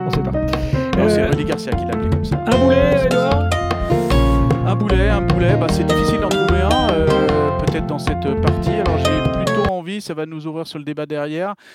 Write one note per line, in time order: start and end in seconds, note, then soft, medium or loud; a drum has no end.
0.00 0.27 F#3 medium
0.00 0.27 F#4 medium
0.13 0.42 C2 loud
0.13 high bongo medium
0.13 high conga soft
0.33 0.67 D#4 medium
0.33 0.67 D#5 medium
0.33 high bongo soft
0.33 high conga soft
0.42 0.62 C2 medium
0.53 high bongo medium
0.53 low bongo medium
0.53 high conga soft
0.62 0.82 C3 medium
0.73 0.90 C4 medium
0.73 0.90 C5 medium
0.73 high bongo soft
0.73 high conga medium
0.93 1.21 F2 loud
0.93 1.26 F3 medium
0.93 1.26 F4 medium
0.93 high bongo medium
0.93 high conga soft
1.13 high bongo soft
1.13 high conga soft
1.23 1.42 F3 medium
1.32 1.66 A3 medium
1.32 1.66 A4 medium
1.32 high bongo soft
1.32 high conga medium
1.42 1.61 F3 medium
1.52 high bongo medium
1.52 high conga soft
1.72 2.01 F2 medium
1.72 1.89 F4 medium
1.72 1.89 F5 medium
1.72 high bongo medium
1.72 high conga soft
1.92 2.25 A3 medium
1.92 2.26 A4 medium
1.92 high bongo medium
1.92 high conga soft
2.02 2.21 F2 medium
2.12 low bongo medium
2.12 high conga medium
2.22 2.41 F3 medium
2.31 2.65 F4 medium
2.31 2.65 F5 medium
2.31 low bongo medium
2.31 high conga medium
2.51 2.80 F2 medium
2.51 3.30 C3 medium
2.51 3.31 F3 medium
2.51 3.31 A3 medium
2.51 3.30 C4 medium
2.51 3.11 C5 medium
2.51 high bongo medium
2.51 high conga soft
2.55 3.31 F4 medium
2.72 3.05 C4 medium
2.72 3.05 C5 medium
2.72 high bongo soft
2.72 high conga soft
2.81 3.00 F3 medium
2.92 high bongo medium
2.92 high conga medium
3.02 3.21 F3 medium
3.11 3.44 A3 medium
3.11 3.44 A4 medium
3.11 3.51 F5 loud
3.11 high conga soft
3.31 3.60 F2 medium
3.31 muted nylon-string guitar stroke medium
3.31 high bongo medium
3.31 high conga soft
3.51 3.84 F4 medium
3.51 3.88 D#5 loud
3.51 3.84 F5 medium
3.51 high bongo soft
3.51 high conga soft
3.61 3.80 F2 medium
3.70 3.90 F3 soft
3.70 3.90 A3 soft
3.70 3.90 C4 soft
3.70 3.89 F4 soft
3.70 high bongo medium
3.70 low bongo medium
3.70 high conga soft
3.81 4.00 F3 medium
3.90 4.09 F3 medium
3.90 4.10 A3 medium
3.90 4.07 A#3 medium
3.90 4.10 C4 medium
3.90 4.09 F4 medium
3.90 4.07 A#4 medium
3.90 high bongo soft
3.90 high conga medium
4.10 4.39 A#1 medium
4.10 4.43 C#3 medium
4.10 4.89 F3 medium
4.10 4.90 A#3 medium
4.10 4.43 C#4 medium
4.10 4.89 C#4 medium
4.10 4.90 F4 medium
4.10 4.86 C#5 medium
4.10 high bongo medium
4.10 high conga soft
4.30 high bongo soft
4.30 high conga soft
4.41 4.59 A#2 medium
4.50 4.83 F3 medium
4.50 4.83 F4 medium
4.50 high bongo medium
4.50 high conga medium
4.60 4.79 A#2 medium
4.70 high conga soft
4.89 5.18 A#1 medium
4.89 5.06 C#4 medium
4.89 5.06 C#5 medium
4.89 muted nylon-string guitar stroke medium
4.89 high bongo medium
4.89 high conga soft
5.10 5.42 F3 medium
5.10 5.42 F4 medium
5.10 high bongo soft
5.10 high conga soft
5.19 5.38 A#1 medium
5.29 5.48 F3 soft
5.29 5.49 A#3 soft
5.29 5.49 C#4 soft
5.29 5.48 F4 medium
5.29 high bongo medium
5.29 low bongo medium
5.29 high conga medium
5.39 5.58 A#2 medium
5.49 5.69 A#3 medium
5.49 5.69 C#4 medium
5.49 5.82 D#4 medium
5.49 5.68 F4 medium
5.49 5.82 D#5 medium
5.49 high bongo soft
5.49 high conga medium
5.69 5.97 D#2 loud
5.69 6.47 D#3 medium
5.69 6.47 G3 medium
5.69 6.48 A#3 medium
5.69 6.48 D#4 medium
5.69 6.48 G4 medium
5.69 high bongo medium
5.69 high conga soft
5.89 6.22 A#3 medium
5.89 6.22 A#4 medium
5.89 6.30 D#5 medium
5.89 high bongo soft
5.89 high conga soft
5.99 6.18 D#3 medium
6.08 high bongo medium
6.08 high conga medium
6.19 6.38 D#3 medium
6.29 6.61 G3 medium
6.29 6.62 G4 medium
6.29 6.70 F5 loud
6.29 high conga soft
6.48 6.77 D#2 medium
6.48 muted nylon-string guitar stroke medium
6.48 high bongo medium
6.48 high conga soft
6.68 7.01 D#4 medium
6.68 7.01 D#5 medium
6.68 7.10 G5 loud
6.68 high bongo soft
6.68 high conga soft
6.79 6.97 D#2 medium
6.87 7.07 G3 soft
6.87 7.07 A#3 soft
6.87 7.07 D#4 soft
6.87 7.06 G4 soft
6.87 high bongo medium
6.87 low bongo medium
6.87 high conga soft
6.98 7.17 D#2 medium
7.07 7.27 G3 medium
7.07 7.27 A#3 medium
7.07 7.24 C4 medium
7.07 7.27 D#4 medium
7.07 7.27 G4 medium
7.07 7.25 C5 medium
7.07 7.65 C5 medium
7.07 high bongo soft
7.07 high conga medium
7.27 7.56 F2 medium
7.27 8.06 C3 medium
7.27 8.07 F3 medium
7.27 7.61 F3 medium
7.27 8.07 A3 medium
7.27 8.07 C4 medium
7.27 7.61 F4 medium
7.27 8.07 F4 medium
7.27 high bongo medium
7.27 high conga soft
7.48 high bongo soft
7.48 high conga soft
7.58 7.77 F3 medium
7.67 8.00 A3 medium
7.67 8.00 A4 medium
7.67 high bongo medium
7.67 high conga medium
7.78 7.97 F3 medium
7.87 high conga soft
8.07 8.35 F2 medium
8.07 8.24 F4 medium
8.07 8.24 F5 medium
8.07 muted nylon-string guitar stroke medium
8.07 high bongo medium
8.07 high conga soft
8.27 8.60 A3 medium
8.27 8.60 A4 medium
8.27 high bongo soft
8.27 high conga soft
8.37 8.56 F2 medium
8.47 8.66 F3 soft
8.47 8.66 A3 soft
8.47 8.65 C4 soft
8.47 8.65 F4 medium
8.47 high bongo medium
8.47 low bongo medium
8.47 high conga medium
8.57 8.76 F3 medium
8.66 8.86 F3 medium
8.66 8.86 A3 medium
8.66 8.86 C4 medium
8.66 8.85 F4 medium
8.66 8.99 F4 medium
8.66 8.99 F5 medium
8.66 high bongo soft
8.66 high conga medium
8.86 9.14 F2 medium
8.86 9.64 C3 medium
8.86 9.65 F3 medium
8.86 9.65 A3 medium
8.86 9.65 C4 medium
8.86 9.66 F4 medium
8.86 high bongo medium
8.86 high conga soft
9.05 9.39 C4 medium
9.05 9.39 C5 medium
9.05 9.46 D#5 medium
9.05 high bongo soft
9.05 high conga soft
9.16 9.34 F3 medium
9.25 high bongo medium
9.25 high conga medium
9.35 9.54 F3 medium
9.45 9.69 A3 medium
9.45 9.69 A4 medium
9.45 9.69 C#5 loud
9.45 high conga soft
9.65 9.69 F2 loud
9.65 muted nylon-string guitar stroke medium
9.65 high bongo medium
9.65 high conga soft